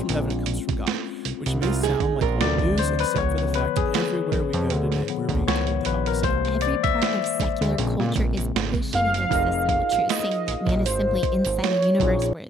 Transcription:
Already playing: tine electric piano G#3 C4 C#4 F4
0.09 analog synth bass A#1, closed hi-hat
0.30 closed hi-hat
0.46 closed hi-hat
0.69 analog synth bass C2, kick, closed hi-hat
0.87 snare, closed hi-hat
1.25 analog synth bass C2, closed hi-hat
1.46 analog synth bass C2, closed hi-hat
1.62 analog synth bass C2, nylon-string guitar C4 F4, closed hi-hat
1.83 nylon-string guitar D#4 G#4, snare, closed hi-hat
2.00 kick, closed hi-hat
2.21 analog synth bass A#1, nylon-string guitar F4 A#4, kick, closed hi-hat
2.40 analog synth bass D2, tine electric piano E3 F#3 C4 D5, snare, closed hi-hat
2.58 kick, closed hi-hat
2.78 tine electric piano C5, closed hi-hat
2.99 tine electric piano B4, closed hi-hat
3.16 analog synth bass C#2, tine electric piano D3 F3 B3 C#5, kick, closed hi-hat
3.38 closed hi-hat
3.54 tine electric piano B4, closed hi-hat
3.77 analog synth bass F2, tine electric piano G#4, kick, closed hi-hat
3.94 snare, closed hi-hat
4.32 analog synth bass F2, kick, closed hi-hat
4.53 analog synth bass F2, closed hi-hat
4.70 analog synth bass D2, closed hi-hat
4.92 snare, closed hi-hat
5.08 tine electric piano D3 F3 B3, closed hi-hat
5.29 analog synth bass D2, kick, closed hi-hat
5.47 analog synth bass C#2, tine electric piano D#3 F3 B3 C#5, snare, closed hi-hat
5.67 closed hi-hat
5.85 analog synth bass A#1, tine electric piano B4, closed hi-hat
6.06 tine electric piano A#4, closed hi-hat
6.23 analog synth bass C2, tine electric piano E3 G#3 A#3 C5, kick, closed hi-hat
6.45 closed hi-hat
6.61 tine electric piano D5, closed hi-hat
6.83 analog synth bass D2, tine electric piano E5, kick, closed hi-hat
7.02 snare, closed hi-hat
7.24 closed hi-hat
7.40 analog synth bass D2, kick, closed hi-hat
7.61 analog synth bass D2, closed hi-hat
7.78 analog synth bass A#1, tine electric piano C#3 G#3 C4, closed hi-hat
7.99 analog synth bass A#2, snare
8.16 analog synth bass A#1, kick, closed hi-hat
8.37 analog synth bass A#1, closed hi-hat
8.55 analog synth bass G#1, snare, closed hi-hat
8.74 kick, closed hi-hat
8.93 analog synth bass F#1, soft synth lead F5, closed hi-hat
9.14 closed hi-hat
9.29 analog synth bass F1, tine electric piano D#4 F4 F#4, kick, closed hi-hat
9.34 tine electric piano A#4 D#5
9.39 tine electric piano G#4
9.69 kick, closed hi-hat
9.92 analog synth bass A#1, closed hi-hat
10.09 soft synth lead D#5, snare, closed hi-hat
10.31 closed hi-hat
10.48 analog synth bass A#1, closed hi-hat
10.67 analog synth bass A#1, kick, closed hi-hat
10.86 analog synth bass G#1, soft synth lead C5, closed hi-hat
11.23 kick, closed hi-hat
11.45 analog synth bass G#1, closed hi-hat
11.63 soft synth lead C#5, snare, closed hi-hat
11.83 closed hi-hat
11.99 analog synth bass A#1, tine electric piano C4 D#4 F4, kick, closed hi-hat
12.03 tine electric piano C#4 G#4 C#5
12.22 closed hi-hat

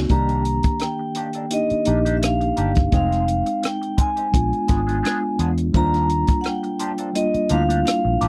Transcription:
Already playing: tine electric piano A#3 C4 D#4 F#4
0.09 fingered electric bass C2, clean electric guitar D#3 A#3 D4 G4, tine electric piano D#3 A#3 D4 G4, vibraphone A#5, kick, closed hi-hat
0.29 closed hi-hat
0.45 closed hi-hat
0.63 muted clean electric guitar stroke, kick, closed hi-hat
0.80 vibraphone G5, muted clean electric guitar stroke, cross-stick, closed hi-hat
0.99 muted clean electric guitar stroke
1.15 clean electric guitar D#3 A#3 D4 G4, closed hi-hat
1.33 clean electric guitar D#3 A#3 D4 A4, closed hi-hat
1.50 tine electric piano A#3 D4 D#4 G4, vibraphone D#5, muted clean electric guitar stroke, closed hi-hat
1.70 muted clean electric guitar stroke, muted fingered electric bass stroke, closed hi-hat
1.85 fingered electric bass A#1, clean electric guitar D#3 A#3 D4 G4, tine electric piano A#3 D4 D#4 G4, closed hi-hat
2.05 clean electric guitar D#3 A#3 D4 G4, closed hi-hat
2.17 vibraphone E5
2.22 vibraphone F5, muted clean electric guitar stroke, cross-stick, closed hi-hat
2.41 muted clean electric guitar stroke, closed hi-hat
2.57 fingered electric bass G1, clean electric guitar D#3 A#3 D4 G4, closed hi-hat
2.75 kick, closed hi-hat
2.91 fingered electric bass F1, clean electric guitar D#3 G#3 C4 G#4, tine electric piano G#3 C4 D#4 G5, kick, closed hi-hat
2.96 vibraphone F5
3.12 cross-stick, closed hi-hat
3.28 closed hi-hat
3.46 muted clean electric guitar stroke, closed hi-hat
3.63 vibraphone G5, muted clean electric guitar stroke, cross-stick, closed hi-hat
3.82 muted clean electric guitar stroke, closed hi-hat
3.97 clean electric guitar D#3 G#3 C4 G#4, vibraphone G#5, kick, closed hi-hat
4.16 clean electric guitar D#3 G#3 C4 G4, closed hi-hat
4.32 fingered electric bass A#1, tine electric piano G#3 B3 D4 F4, muted clean electric guitar stroke, kick, closed hi-hat
4.52 muted clean electric guitar stroke, muted fingered electric bass stroke, closed hi-hat
4.67 fingered electric bass G#1, clean electric guitar F3 B3 D4 G#4, tine electric piano G#3 B3 D4 F4, kick, closed hi-hat
4.87 clean electric guitar F3 B3 D4 G#4, closed hi-hat
5.03 clean electric guitar F3 B3 D4 G#4, cross-stick, closed hi-hat
5.23 muted clean electric guitar stroke
5.39 fingered electric bass E2, clean electric guitar F3 B3 D4 G#4, closed hi-hat
5.58 muted clean electric guitar stroke, closed hi-hat
5.73 fingered electric bass D#2, clean electric guitar F3 A#3 D4 G4, tine electric piano G3 A#3 D4 F4, vibraphone A#5, kick, closed hi-hat
5.94 cross-stick, closed hi-hat
6.09 celesta A#5, closed hi-hat
6.27 muted clean electric guitar stroke, kick, closed hi-hat
6.41 vibraphone F#5, muted clean electric guitar stroke, closed hi-hat
6.46 vibraphone G5, cross-stick
6.63 muted clean electric guitar stroke, closed hi-hat
6.79 clean electric guitar F3 A#3 D4 G4, closed hi-hat
6.98 clean electric guitar F3 A#3 D4 A4, closed hi-hat
7.13 tine electric piano G3 A#3 D4 F4, vibraphone D#5, muted clean electric guitar stroke, closed hi-hat
7.34 muted clean electric guitar stroke, muted fingered electric bass stroke, closed hi-hat
7.49 fingered electric bass D2, clean electric guitar F3 A#3 D4 G4, tine electric piano G3 A#3 D4 E4, vibraphone F5, closed hi-hat
7.59 tine electric piano F4
7.69 clean electric guitar F3 A#3 D4 G4, closed hi-hat
7.85 vibraphone F5, muted clean electric guitar stroke, cross-stick, closed hi-hat
8.05 fingered electric bass A#1, muted clean electric guitar stroke
8.21 fingered electric bass A1, clean electric guitar F3 A#3 D4 G4, celesta D6, closed hi-hat

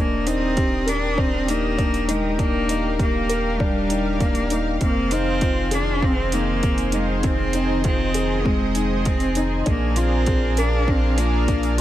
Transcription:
Already playing: sub bass D#1, cello A#3, felt piano D4, analog synth pad G4 A#4 D#6
0.27 cello C4, felt piano D#4, closed hi-hat
0.57 felt piano G4, kick, closed hi-hat
0.86 cello D4, felt piano A#4, closed hi-hat
1.18 cello C4, felt piano D4, kick
1.48 cello A#3, felt piano D#4, closed hi-hat
1.78 felt piano D4, kick, closed hi-hat
1.94 closed hi-hat
2.08 cello G#3, felt piano D#4, closed hi-hat
2.39 cello A#3, felt piano D4, analog synth pad F5, kick, closed hi-hat
2.69 felt piano D#4, closed hi-hat
2.99 cello A#3, felt piano G4, kick, closed hi-hat
3.29 felt piano A#4, closed hi-hat
3.60 cello G3, felt piano D4, kick
3.90 felt piano D#4, closed hi-hat
4.20 cello A#3, felt piano D4, kick, closed hi-hat
4.35 closed hi-hat
4.50 felt piano D#4, closed hi-hat
4.81 sub bass F1, analog synth pad D#3 G#4 C5, cello A#3, felt piano C4, kick, closed hi-hat
5.11 cello C4, felt piano D#4, closed hi-hat
5.41 felt piano F4, kick, closed hi-hat
5.71 cello D4, felt piano G#4, closed hi-hat
6.02 felt piano C4, cello C4, kick
6.32 cello A#3, felt piano D#4, closed hi-hat
6.63 felt piano C4, kick, closed hi-hat
6.78 closed hi-hat
6.92 cello G#3, felt piano D#4, closed hi-hat
7.23 felt piano C4, cello C4, analog synth pad D#5, kick, closed hi-hat
7.53 felt piano D#4, closed hi-hat
7.84 cello C4, felt piano F4, kick, closed hi-hat
8.14 felt piano G#4, closed hi-hat
8.45 cello G#3, felt piano C4, kick
8.75 felt piano D#4, closed hi-hat
9.05 felt piano C4, cello C4, kick, closed hi-hat
9.20 closed hi-hat
9.35 felt piano D#4, closed hi-hat
9.66 sub bass A#1, cello A#3, felt piano D4, analog synth pad D4 A#4 F5, kick, closed hi-hat
9.96 cello C4, felt piano F4, closed hi-hat
10.26 felt piano G#4, kick, closed hi-hat
10.57 cello D4, felt piano A#4, closed hi-hat
10.88 cello C4, felt piano D4, kick
11.18 cello A#3, felt piano F4, closed hi-hat
11.48 felt piano D4, kick, closed hi-hat
11.63 closed hi-hat

